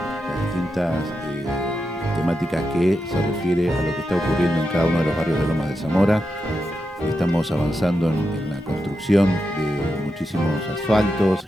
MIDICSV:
0, 0, Header, 1, 7, 480
1, 0, Start_track
1, 0, Key_signature, -4, "major"
1, 0, Tempo, 555556
1, 1263, Time_signature, 4, 2, 24, 8
1, 9853, End_track
2, 0, Start_track
2, 0, Title_t, "Bandoneon"
2, 0, Program_c, 0, 23
2, 0, Note_on_c, 0, 68, 57
2, 0, Note_on_c, 0, 72, 59
2, 0, Note_on_c, 0, 75, 56
2, 0, Note_on_c, 0, 77, 85
2, 146, Note_off_c, 0, 77, 0
2, 165, Note_off_c, 0, 75, 0
2, 175, Note_off_c, 0, 68, 0
2, 178, Note_on_c, 0, 75, 77
2, 179, Note_off_c, 0, 72, 0
2, 188, Note_on_c, 0, 68, 59
2, 192, Note_on_c, 0, 72, 50
2, 514, Note_off_c, 0, 75, 0
2, 546, Note_on_c, 0, 73, 59
2, 653, Note_off_c, 0, 73, 0
2, 771, Note_off_c, 0, 72, 0
2, 784, Note_on_c, 0, 72, 65
2, 1026, Note_on_c, 0, 75, 66
2, 1031, Note_off_c, 0, 72, 0
2, 1112, Note_off_c, 0, 68, 0
2, 1134, Note_off_c, 0, 75, 0
2, 1262, Note_on_c, 0, 73, 79
2, 1272, Note_on_c, 0, 65, 52
2, 1277, Note_on_c, 0, 68, 52
2, 1370, Note_off_c, 0, 73, 0
2, 1498, Note_off_c, 0, 68, 0
2, 1504, Note_on_c, 0, 73, 71
2, 1505, Note_off_c, 0, 65, 0
2, 1511, Note_on_c, 0, 68, 49
2, 1518, Note_on_c, 0, 65, 47
2, 1947, Note_off_c, 0, 73, 0
2, 2426, Note_off_c, 0, 68, 0
2, 2429, Note_off_c, 0, 65, 0
2, 2703, Note_on_c, 0, 80, 86
2, 2809, Note_off_c, 0, 80, 0
2, 2939, Note_on_c, 0, 79, 79
2, 3045, Note_off_c, 0, 79, 0
2, 3181, Note_on_c, 0, 82, 88
2, 3196, Note_on_c, 0, 75, 75
2, 3509, Note_off_c, 0, 82, 0
2, 3529, Note_on_c, 0, 80, 90
2, 3536, Note_off_c, 0, 75, 0
2, 3549, Note_on_c, 0, 75, 60
2, 3553, Note_on_c, 0, 72, 61
2, 3972, Note_off_c, 0, 80, 0
2, 4008, Note_on_c, 0, 79, 72
2, 4018, Note_off_c, 0, 72, 0
2, 4020, Note_off_c, 0, 75, 0
2, 4030, Note_on_c, 0, 72, 58
2, 4033, Note_on_c, 0, 75, 57
2, 4341, Note_off_c, 0, 79, 0
2, 4369, Note_on_c, 0, 77, 77
2, 4585, Note_off_c, 0, 75, 0
2, 4590, Note_off_c, 0, 77, 0
2, 4598, Note_on_c, 0, 75, 72
2, 4836, Note_on_c, 0, 79, 65
2, 4849, Note_off_c, 0, 75, 0
2, 4943, Note_off_c, 0, 72, 0
2, 4946, Note_off_c, 0, 79, 0
2, 5087, Note_on_c, 0, 77, 70
2, 5101, Note_on_c, 0, 68, 52
2, 5104, Note_on_c, 0, 72, 48
2, 5195, Note_off_c, 0, 77, 0
2, 5340, Note_on_c, 0, 77, 64
2, 5342, Note_off_c, 0, 68, 0
2, 5343, Note_off_c, 0, 72, 0
2, 5355, Note_on_c, 0, 68, 50
2, 5356, Note_on_c, 0, 72, 51
2, 5782, Note_off_c, 0, 77, 0
2, 6030, Note_off_c, 0, 68, 0
2, 6031, Note_off_c, 0, 72, 0
2, 7755, Note_on_c, 0, 82, 73
2, 7861, Note_off_c, 0, 82, 0
2, 7995, Note_on_c, 0, 80, 85
2, 8001, Note_on_c, 0, 75, 63
2, 8237, Note_off_c, 0, 80, 0
2, 8241, Note_on_c, 0, 79, 76
2, 8457, Note_off_c, 0, 79, 0
2, 8488, Note_on_c, 0, 77, 66
2, 8591, Note_off_c, 0, 77, 0
2, 8726, Note_off_c, 0, 75, 0
2, 8739, Note_on_c, 0, 75, 69
2, 8839, Note_off_c, 0, 75, 0
2, 8958, Note_on_c, 0, 72, 66
2, 8964, Note_on_c, 0, 79, 84
2, 9014, Note_off_c, 0, 79, 0
2, 9090, Note_on_c, 0, 77, 77
2, 9301, Note_off_c, 0, 77, 0
2, 9318, Note_on_c, 0, 82, 72
2, 9369, Note_off_c, 0, 82, 0
2, 9426, Note_off_c, 0, 72, 0
2, 9439, Note_on_c, 0, 72, 60
2, 9440, Note_on_c, 0, 77, 59
2, 9441, Note_on_c, 0, 80, 77
2, 9853, Note_off_c, 0, 72, 0
2, 9853, Note_off_c, 0, 77, 0
2, 9853, Note_off_c, 0, 80, 0
2, 9853, End_track
3, 0, Start_track
3, 0, Title_t, "Hollow-body jazz guitar"
3, 0, Program_c, 1, 26
3, 5809, Note_on_c, 1, 68, 75
3, 6056, Note_off_c, 1, 68, 0
3, 6059, Note_on_c, 1, 67, 68
3, 6292, Note_on_c, 1, 72, 72
3, 6304, Note_off_c, 1, 67, 0
3, 6532, Note_off_c, 1, 72, 0
3, 6535, Note_on_c, 1, 70, 77
3, 6761, Note_off_c, 1, 70, 0
3, 6772, Note_on_c, 1, 70, 68
3, 7342, Note_off_c, 1, 70, 0
3, 7342, Note_on_c, 1, 68, 68
3, 7585, Note_off_c, 1, 68, 0
3, 9853, End_track
4, 0, Start_track
4, 0, Title_t, "Cello"
4, 0, Program_c, 2, 42
4, 0, Note_on_c, 2, 60, 84
4, 780, Note_on_c, 2, 63, 83
4, 793, Note_off_c, 2, 60, 0
4, 1259, Note_off_c, 2, 63, 0
4, 1264, Note_on_c, 2, 65, 89
4, 1735, Note_on_c, 2, 68, 77
4, 1748, Note_off_c, 2, 65, 0
4, 2208, Note_off_c, 2, 68, 0
4, 2213, Note_on_c, 2, 65, 83
4, 3169, Note_on_c, 2, 63, 97
4, 3182, Note_off_c, 2, 65, 0
4, 5081, Note_off_c, 2, 63, 0
4, 5086, Note_on_c, 2, 68, 85
4, 6016, Note_off_c, 2, 68, 0
4, 6049, Note_on_c, 2, 67, 80
4, 6535, Note_on_c, 2, 65, 70
4, 6548, Note_off_c, 2, 67, 0
4, 7016, Note_on_c, 2, 63, 83
4, 7029, Note_off_c, 2, 65, 0
4, 7500, Note_off_c, 2, 63, 0
4, 7504, Note_on_c, 2, 68, 86
4, 8911, Note_off_c, 2, 68, 0
4, 8940, Note_on_c, 2, 67, 97
4, 9853, Note_off_c, 2, 67, 0
4, 9853, End_track
5, 0, Start_track
5, 0, Title_t, "String section"
5, 0, Program_c, 3, 48
5, 300, Note_on_c, 3, 56, 63
5, 302, Note_on_c, 3, 60, 60
5, 304, Note_on_c, 3, 63, 71
5, 502, Note_off_c, 3, 56, 0
5, 503, Note_off_c, 3, 60, 0
5, 504, Note_off_c, 3, 63, 0
5, 782, Note_on_c, 3, 56, 64
5, 782, Note_on_c, 3, 60, 56
5, 783, Note_on_c, 3, 63, 74
5, 984, Note_off_c, 3, 56, 0
5, 984, Note_off_c, 3, 60, 0
5, 985, Note_off_c, 3, 63, 0
5, 1261, Note_on_c, 3, 56, 72
5, 1263, Note_on_c, 3, 61, 65
5, 1265, Note_on_c, 3, 65, 71
5, 1464, Note_off_c, 3, 56, 0
5, 1465, Note_off_c, 3, 61, 0
5, 1466, Note_off_c, 3, 65, 0
5, 1743, Note_on_c, 3, 56, 64
5, 1745, Note_on_c, 3, 65, 71
5, 1746, Note_on_c, 3, 61, 60
5, 1942, Note_off_c, 3, 56, 0
5, 1943, Note_off_c, 3, 61, 0
5, 1943, Note_off_c, 3, 65, 0
5, 2215, Note_on_c, 3, 56, 69
5, 2217, Note_on_c, 3, 61, 63
5, 2220, Note_on_c, 3, 65, 74
5, 2417, Note_off_c, 3, 56, 0
5, 2418, Note_off_c, 3, 61, 0
5, 2419, Note_off_c, 3, 65, 0
5, 2692, Note_on_c, 3, 56, 68
5, 2693, Note_on_c, 3, 61, 63
5, 2695, Note_on_c, 3, 65, 79
5, 2893, Note_off_c, 3, 56, 0
5, 2894, Note_off_c, 3, 61, 0
5, 2895, Note_off_c, 3, 65, 0
5, 3167, Note_on_c, 3, 56, 70
5, 3169, Note_on_c, 3, 60, 68
5, 3173, Note_on_c, 3, 63, 78
5, 3369, Note_off_c, 3, 56, 0
5, 3370, Note_off_c, 3, 60, 0
5, 3372, Note_off_c, 3, 63, 0
5, 3641, Note_on_c, 3, 56, 71
5, 3645, Note_on_c, 3, 60, 67
5, 3646, Note_on_c, 3, 63, 78
5, 3844, Note_off_c, 3, 56, 0
5, 3846, Note_off_c, 3, 60, 0
5, 3846, Note_off_c, 3, 63, 0
5, 4117, Note_on_c, 3, 56, 69
5, 4119, Note_on_c, 3, 60, 66
5, 4122, Note_on_c, 3, 63, 79
5, 4322, Note_off_c, 3, 56, 0
5, 4323, Note_off_c, 3, 60, 0
5, 4324, Note_off_c, 3, 63, 0
5, 4598, Note_on_c, 3, 56, 64
5, 4599, Note_on_c, 3, 60, 61
5, 4599, Note_on_c, 3, 63, 80
5, 4803, Note_off_c, 3, 56, 0
5, 4803, Note_off_c, 3, 60, 0
5, 4804, Note_off_c, 3, 63, 0
5, 5080, Note_on_c, 3, 56, 73
5, 5080, Note_on_c, 3, 60, 65
5, 5084, Note_on_c, 3, 63, 76
5, 5285, Note_off_c, 3, 56, 0
5, 5285, Note_off_c, 3, 60, 0
5, 5286, Note_off_c, 3, 63, 0
5, 5560, Note_on_c, 3, 56, 61
5, 5562, Note_on_c, 3, 60, 64
5, 5562, Note_on_c, 3, 63, 69
5, 5767, Note_off_c, 3, 56, 0
5, 5767, Note_off_c, 3, 60, 0
5, 5768, Note_off_c, 3, 63, 0
5, 6044, Note_on_c, 3, 58, 62
5, 6045, Note_on_c, 3, 55, 60
5, 6048, Note_on_c, 3, 63, 70
5, 6251, Note_off_c, 3, 55, 0
5, 6251, Note_off_c, 3, 58, 0
5, 6252, Note_off_c, 3, 63, 0
5, 6531, Note_on_c, 3, 55, 55
5, 6531, Note_on_c, 3, 58, 55
5, 6533, Note_on_c, 3, 63, 72
5, 6738, Note_off_c, 3, 55, 0
5, 6738, Note_off_c, 3, 58, 0
5, 6739, Note_off_c, 3, 63, 0
5, 7014, Note_on_c, 3, 56, 61
5, 7016, Note_on_c, 3, 58, 58
5, 7017, Note_on_c, 3, 63, 74
5, 7220, Note_off_c, 3, 56, 0
5, 7221, Note_off_c, 3, 58, 0
5, 7222, Note_off_c, 3, 63, 0
5, 7495, Note_on_c, 3, 56, 62
5, 7496, Note_on_c, 3, 58, 55
5, 7498, Note_on_c, 3, 63, 66
5, 7701, Note_off_c, 3, 56, 0
5, 7701, Note_off_c, 3, 58, 0
5, 7702, Note_off_c, 3, 63, 0
5, 7972, Note_on_c, 3, 56, 69
5, 7974, Note_on_c, 3, 58, 65
5, 7975, Note_on_c, 3, 63, 82
5, 8180, Note_off_c, 3, 56, 0
5, 8181, Note_off_c, 3, 58, 0
5, 8182, Note_off_c, 3, 63, 0
5, 8459, Note_on_c, 3, 56, 73
5, 8459, Note_on_c, 3, 58, 62
5, 8460, Note_on_c, 3, 63, 66
5, 8663, Note_off_c, 3, 56, 0
5, 8663, Note_off_c, 3, 58, 0
5, 8664, Note_off_c, 3, 63, 0
5, 8936, Note_on_c, 3, 56, 77
5, 8939, Note_on_c, 3, 60, 70
5, 8939, Note_on_c, 3, 65, 70
5, 9142, Note_off_c, 3, 56, 0
5, 9143, Note_off_c, 3, 60, 0
5, 9143, Note_off_c, 3, 65, 0
5, 9415, Note_on_c, 3, 56, 68
5, 9418, Note_on_c, 3, 60, 68
5, 9418, Note_on_c, 3, 65, 77
5, 9619, Note_off_c, 3, 56, 0
5, 9621, Note_off_c, 3, 60, 0
5, 9621, Note_off_c, 3, 65, 0
5, 9853, End_track
6, 0, Start_track
6, 0, Title_t, "Grand piano"
6, 0, Program_c, 4, 0
6, 289, Note_on_c, 4, 32, 70
6, 289, Note_on_c, 4, 48, 57
6, 291, Note_on_c, 4, 44, 74
6, 292, Note_on_c, 4, 51, 53
6, 295, Note_on_c, 4, 56, 49
6, 296, Note_on_c, 4, 63, 66
6, 496, Note_off_c, 4, 32, 0
6, 496, Note_off_c, 4, 48, 0
6, 497, Note_off_c, 4, 44, 0
6, 498, Note_off_c, 4, 51, 0
6, 499, Note_off_c, 4, 56, 0
6, 500, Note_off_c, 4, 63, 0
6, 774, Note_on_c, 4, 39, 79
6, 774, Note_on_c, 4, 48, 67
6, 774, Note_on_c, 4, 51, 54
6, 777, Note_on_c, 4, 56, 56
6, 779, Note_on_c, 4, 63, 73
6, 780, Note_on_c, 4, 27, 77
6, 980, Note_off_c, 4, 39, 0
6, 980, Note_off_c, 4, 48, 0
6, 980, Note_off_c, 4, 51, 0
6, 981, Note_off_c, 4, 56, 0
6, 982, Note_off_c, 4, 63, 0
6, 983, Note_off_c, 4, 27, 0
6, 1245, Note_on_c, 4, 49, 77
6, 1249, Note_on_c, 4, 53, 59
6, 1252, Note_on_c, 4, 56, 60
6, 1254, Note_on_c, 4, 65, 72
6, 1255, Note_on_c, 4, 37, 75
6, 1458, Note_off_c, 4, 49, 0
6, 1458, Note_off_c, 4, 53, 0
6, 1459, Note_off_c, 4, 56, 0
6, 1460, Note_off_c, 4, 37, 0
6, 1460, Note_off_c, 4, 65, 0
6, 1735, Note_on_c, 4, 53, 55
6, 1736, Note_on_c, 4, 44, 80
6, 1736, Note_on_c, 4, 49, 65
6, 1739, Note_on_c, 4, 32, 74
6, 1740, Note_on_c, 4, 56, 63
6, 1740, Note_on_c, 4, 65, 73
6, 1938, Note_off_c, 4, 49, 0
6, 1938, Note_off_c, 4, 53, 0
6, 1939, Note_off_c, 4, 44, 0
6, 1940, Note_off_c, 4, 32, 0
6, 1940, Note_off_c, 4, 56, 0
6, 1941, Note_off_c, 4, 65, 0
6, 2211, Note_on_c, 4, 49, 79
6, 2211, Note_on_c, 4, 53, 55
6, 2214, Note_on_c, 4, 56, 55
6, 2216, Note_on_c, 4, 65, 74
6, 2217, Note_on_c, 4, 37, 68
6, 2415, Note_off_c, 4, 53, 0
6, 2416, Note_off_c, 4, 49, 0
6, 2416, Note_off_c, 4, 56, 0
6, 2417, Note_off_c, 4, 65, 0
6, 2418, Note_off_c, 4, 37, 0
6, 2683, Note_on_c, 4, 32, 86
6, 2685, Note_on_c, 4, 44, 85
6, 2685, Note_on_c, 4, 53, 66
6, 2686, Note_on_c, 4, 49, 71
6, 2687, Note_on_c, 4, 56, 62
6, 2689, Note_on_c, 4, 65, 79
6, 2889, Note_off_c, 4, 32, 0
6, 2890, Note_off_c, 4, 44, 0
6, 2890, Note_off_c, 4, 49, 0
6, 2890, Note_off_c, 4, 53, 0
6, 2891, Note_off_c, 4, 56, 0
6, 2892, Note_off_c, 4, 65, 0
6, 3166, Note_on_c, 4, 48, 77
6, 3166, Note_on_c, 4, 60, 66
6, 3167, Note_on_c, 4, 51, 67
6, 3170, Note_on_c, 4, 68, 85
6, 3171, Note_on_c, 4, 56, 63
6, 3172, Note_on_c, 4, 36, 76
6, 3369, Note_off_c, 4, 48, 0
6, 3369, Note_off_c, 4, 51, 0
6, 3369, Note_off_c, 4, 60, 0
6, 3370, Note_off_c, 4, 68, 0
6, 3371, Note_off_c, 4, 56, 0
6, 3372, Note_off_c, 4, 36, 0
6, 3638, Note_on_c, 4, 51, 64
6, 3640, Note_on_c, 4, 56, 59
6, 3642, Note_on_c, 4, 48, 81
6, 3642, Note_on_c, 4, 60, 62
6, 3643, Note_on_c, 4, 36, 86
6, 3644, Note_on_c, 4, 68, 82
6, 3842, Note_off_c, 4, 51, 0
6, 3844, Note_off_c, 4, 48, 0
6, 3844, Note_off_c, 4, 56, 0
6, 3844, Note_off_c, 4, 60, 0
6, 3845, Note_off_c, 4, 36, 0
6, 3845, Note_off_c, 4, 68, 0
6, 4117, Note_on_c, 4, 56, 66
6, 4117, Note_on_c, 4, 60, 59
6, 4118, Note_on_c, 4, 68, 76
6, 4119, Note_on_c, 4, 36, 78
6, 4120, Note_on_c, 4, 51, 64
6, 4121, Note_on_c, 4, 48, 71
6, 4322, Note_off_c, 4, 56, 0
6, 4322, Note_off_c, 4, 60, 0
6, 4323, Note_off_c, 4, 36, 0
6, 4323, Note_off_c, 4, 68, 0
6, 4324, Note_off_c, 4, 48, 0
6, 4324, Note_off_c, 4, 51, 0
6, 4593, Note_on_c, 4, 51, 67
6, 4595, Note_on_c, 4, 36, 78
6, 4595, Note_on_c, 4, 56, 67
6, 4597, Note_on_c, 4, 68, 78
6, 4598, Note_on_c, 4, 48, 76
6, 4598, Note_on_c, 4, 60, 65
6, 4800, Note_off_c, 4, 51, 0
6, 4801, Note_off_c, 4, 56, 0
6, 4802, Note_off_c, 4, 36, 0
6, 4803, Note_off_c, 4, 48, 0
6, 4803, Note_off_c, 4, 60, 0
6, 4803, Note_off_c, 4, 68, 0
6, 4899, Note_on_c, 4, 36, 42
6, 4962, Note_off_c, 4, 36, 0
6, 4962, Note_on_c, 4, 37, 51
6, 5008, Note_on_c, 4, 38, 65
6, 5024, Note_off_c, 4, 37, 0
6, 5072, Note_on_c, 4, 51, 75
6, 5072, Note_on_c, 4, 56, 57
6, 5073, Note_on_c, 4, 39, 74
6, 5076, Note_on_c, 4, 68, 73
6, 5077, Note_off_c, 4, 38, 0
6, 5077, Note_on_c, 4, 60, 59
6, 5281, Note_off_c, 4, 39, 0
6, 5281, Note_off_c, 4, 56, 0
6, 5282, Note_off_c, 4, 68, 0
6, 5283, Note_off_c, 4, 60, 0
6, 5284, Note_off_c, 4, 51, 0
6, 5555, Note_on_c, 4, 51, 78
6, 5556, Note_on_c, 4, 39, 71
6, 5556, Note_on_c, 4, 56, 59
6, 5559, Note_on_c, 4, 60, 60
6, 5561, Note_on_c, 4, 68, 68
6, 5764, Note_off_c, 4, 51, 0
6, 5764, Note_off_c, 4, 56, 0
6, 5765, Note_off_c, 4, 39, 0
6, 5766, Note_off_c, 4, 60, 0
6, 5767, Note_off_c, 4, 68, 0
6, 6030, Note_on_c, 4, 51, 73
6, 6033, Note_on_c, 4, 58, 53
6, 6036, Note_on_c, 4, 39, 72
6, 6036, Note_on_c, 4, 55, 55
6, 6037, Note_on_c, 4, 67, 73
6, 6245, Note_off_c, 4, 58, 0
6, 6246, Note_off_c, 4, 39, 0
6, 6246, Note_off_c, 4, 51, 0
6, 6247, Note_off_c, 4, 55, 0
6, 6247, Note_off_c, 4, 67, 0
6, 6520, Note_on_c, 4, 55, 54
6, 6521, Note_on_c, 4, 51, 57
6, 6522, Note_on_c, 4, 67, 70
6, 6523, Note_on_c, 4, 46, 71
6, 6524, Note_on_c, 4, 34, 73
6, 6526, Note_on_c, 4, 58, 59
6, 6733, Note_off_c, 4, 51, 0
6, 6733, Note_off_c, 4, 55, 0
6, 6734, Note_off_c, 4, 46, 0
6, 6734, Note_off_c, 4, 67, 0
6, 6735, Note_off_c, 4, 34, 0
6, 6736, Note_off_c, 4, 58, 0
6, 6824, Note_on_c, 4, 29, 35
6, 6892, Note_off_c, 4, 29, 0
6, 6892, Note_on_c, 4, 30, 50
6, 6948, Note_on_c, 4, 31, 63
6, 6956, Note_off_c, 4, 30, 0
6, 6997, Note_on_c, 4, 51, 71
6, 7003, Note_on_c, 4, 68, 71
6, 7004, Note_on_c, 4, 32, 72
6, 7004, Note_on_c, 4, 44, 83
6, 7004, Note_on_c, 4, 56, 57
6, 7006, Note_on_c, 4, 58, 60
6, 7015, Note_off_c, 4, 31, 0
6, 7212, Note_off_c, 4, 51, 0
6, 7214, Note_off_c, 4, 68, 0
6, 7215, Note_off_c, 4, 32, 0
6, 7215, Note_off_c, 4, 44, 0
6, 7215, Note_off_c, 4, 56, 0
6, 7216, Note_off_c, 4, 58, 0
6, 7481, Note_on_c, 4, 51, 65
6, 7483, Note_on_c, 4, 39, 80
6, 7485, Note_on_c, 4, 56, 54
6, 7485, Note_on_c, 4, 58, 58
6, 7486, Note_on_c, 4, 68, 73
6, 7488, Note_on_c, 4, 27, 73
6, 7694, Note_off_c, 4, 51, 0
6, 7695, Note_off_c, 4, 39, 0
6, 7696, Note_off_c, 4, 56, 0
6, 7696, Note_off_c, 4, 58, 0
6, 7696, Note_off_c, 4, 68, 0
6, 7697, Note_off_c, 4, 27, 0
6, 7961, Note_on_c, 4, 51, 66
6, 7965, Note_on_c, 4, 56, 62
6, 7966, Note_on_c, 4, 58, 59
6, 7967, Note_on_c, 4, 32, 81
6, 7967, Note_on_c, 4, 44, 77
6, 7971, Note_on_c, 4, 68, 72
6, 8175, Note_off_c, 4, 51, 0
6, 8177, Note_off_c, 4, 56, 0
6, 8177, Note_off_c, 4, 58, 0
6, 8178, Note_off_c, 4, 32, 0
6, 8178, Note_off_c, 4, 44, 0
6, 8180, Note_off_c, 4, 68, 0
6, 8449, Note_on_c, 4, 58, 60
6, 8450, Note_on_c, 4, 51, 68
6, 8450, Note_on_c, 4, 56, 61
6, 8451, Note_on_c, 4, 27, 78
6, 8451, Note_on_c, 4, 39, 77
6, 8455, Note_on_c, 4, 68, 72
6, 8658, Note_off_c, 4, 58, 0
6, 8659, Note_off_c, 4, 27, 0
6, 8659, Note_off_c, 4, 39, 0
6, 8659, Note_off_c, 4, 51, 0
6, 8659, Note_off_c, 4, 56, 0
6, 8662, Note_off_c, 4, 68, 0
6, 8932, Note_on_c, 4, 48, 70
6, 8932, Note_on_c, 4, 53, 83
6, 8933, Note_on_c, 4, 56, 59
6, 8936, Note_on_c, 4, 65, 69
6, 8938, Note_on_c, 4, 41, 73
6, 9140, Note_off_c, 4, 48, 0
6, 9140, Note_off_c, 4, 56, 0
6, 9142, Note_off_c, 4, 41, 0
6, 9142, Note_off_c, 4, 53, 0
6, 9142, Note_off_c, 4, 65, 0
6, 9405, Note_on_c, 4, 56, 64
6, 9406, Note_on_c, 4, 36, 76
6, 9406, Note_on_c, 4, 53, 64
6, 9407, Note_on_c, 4, 48, 81
6, 9409, Note_on_c, 4, 65, 84
6, 9614, Note_off_c, 4, 56, 0
6, 9615, Note_off_c, 4, 36, 0
6, 9615, Note_off_c, 4, 53, 0
6, 9616, Note_off_c, 4, 48, 0
6, 9616, Note_off_c, 4, 65, 0
6, 9853, End_track
7, 0, Start_track
7, 0, Title_t, "Double bass"
7, 0, Program_c, 5, 43
7, 302, Note_on_c, 5, 32, 80
7, 503, Note_off_c, 5, 32, 0
7, 782, Note_on_c, 5, 39, 76
7, 984, Note_off_c, 5, 39, 0
7, 1260, Note_on_c, 5, 37, 81
7, 1463, Note_off_c, 5, 37, 0
7, 1735, Note_on_c, 5, 32, 83
7, 1938, Note_off_c, 5, 32, 0
7, 2210, Note_on_c, 5, 37, 78
7, 2414, Note_off_c, 5, 37, 0
7, 2686, Note_on_c, 5, 32, 82
7, 2890, Note_off_c, 5, 32, 0
7, 3165, Note_on_c, 5, 36, 88
7, 3368, Note_off_c, 5, 36, 0
7, 3646, Note_on_c, 5, 36, 86
7, 3846, Note_off_c, 5, 36, 0
7, 4120, Note_on_c, 5, 36, 77
7, 4323, Note_off_c, 5, 36, 0
7, 4600, Note_on_c, 5, 36, 80
7, 4804, Note_off_c, 5, 36, 0
7, 4845, Note_on_c, 5, 37, 50
7, 5077, Note_off_c, 5, 37, 0
7, 5082, Note_on_c, 5, 39, 83
7, 5286, Note_off_c, 5, 39, 0
7, 5565, Note_on_c, 5, 39, 81
7, 5769, Note_off_c, 5, 39, 0
7, 6047, Note_on_c, 5, 39, 74
7, 6252, Note_off_c, 5, 39, 0
7, 6528, Note_on_c, 5, 34, 78
7, 6736, Note_off_c, 5, 34, 0
7, 6774, Note_on_c, 5, 30, 42
7, 7009, Note_off_c, 5, 30, 0
7, 7014, Note_on_c, 5, 32, 80
7, 7220, Note_off_c, 5, 32, 0
7, 7496, Note_on_c, 5, 39, 82
7, 7702, Note_off_c, 5, 39, 0
7, 7972, Note_on_c, 5, 32, 73
7, 8180, Note_off_c, 5, 32, 0
7, 8460, Note_on_c, 5, 39, 82
7, 8664, Note_off_c, 5, 39, 0
7, 8941, Note_on_c, 5, 41, 87
7, 9144, Note_off_c, 5, 41, 0
7, 9413, Note_on_c, 5, 36, 82
7, 9618, Note_off_c, 5, 36, 0
7, 9853, End_track
0, 0, End_of_file